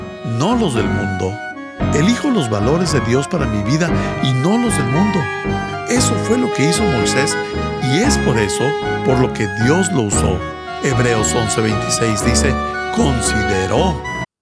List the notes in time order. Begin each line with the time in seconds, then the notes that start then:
Already playing: F#4
0.00 D#5
0.50 C#2 C#3 G#3 A#3 F#4 F5
0.75 F#1 F#2 C#3 F#3 G#3 A#3 F#4 F#5
1.28 D#4
1.54 C#4 C#5
1.78 F#1 F#2 C#3 F#3 A#3 D#4 F#4 D#5
2.08 C#5
2.35 F5
2.59 C#2 C#3 F#3 A#3 D#4 D#5
2.83 F#1 F#2 C#3 F#3 A#3 D#4 F4
2.88 C#5
3.15 F5
3.36 C#2 C#3 F#3 A#3 D#4
3.41 D#5
3.65 C#5
3.87 G1 G2 D#3 G3 A#3 G4
3.93 D#5
4.19 F5
4.43 G5
4.66 G1 G2 D#3 G3 A#3 G4
4.70 G#5
4.91 G1 G2 D#3 G3 A#3 G4 A#5
5.20 G#5
5.44 G1 G2 D#3 G3 A#3 G4
5.49 G5
5.72 F5
5.96 G#1 G#2 D#3 G#3 B3 G#4 D#5
6.24 C#5
6.51 D#5
6.74 D#1 D#2 D#3 G#3 B3 G#4 F5
7.00 G#1 G#2 D#3 G#3 B3 G#4 C#5
7.30 B4
7.53 D#1 D#2 D#3 G#3 B3 G#4 D#5
7.81 F#5
8.03 C#2 C#3 F3 G#3 C#4 G#4 G#5
8.34 A#5
8.59 G#5
8.82 G#1 G#2 F3 G#3 C#4 G#4 F#5
9.08 C#2 C#3 F3 G#3 C#4 G#4 F5
9.35 G#5
9.60 G#1 G#2 F3 G#3 C#4 G#4 F#5
9.88 F5
10.11 D#2 D#3 A#3 C#4 F#4
10.16 D#5
10.40 C#5
10.67 F5
10.91 A#1 A#2 D#3 A#3 C#4 F#4 D#5
11.17 D#2 D#3 A#3 C#4 F#4 C#5
11.36 F#5
11.45 F5
11.69 A#1 A#2 D#3 A#3 C#4 F#4 D#5
11.95 C2
12.03 B1
12.08 C2
12.15 C#2
12.19 D2 D3 F#3 B3 F#4
12.24 D5
12.74 F#5
12.98 D2 D3 F#3 B3 F#4 F5
13.24 D2 D3 F#3 B3 F#4 F#5
13.53 G#5
13.76 D2 D3 F#3 B3 F#4
13.80 A#5
14.03 B1 B5
14.08 A#1
14.15 B1
14.21 C2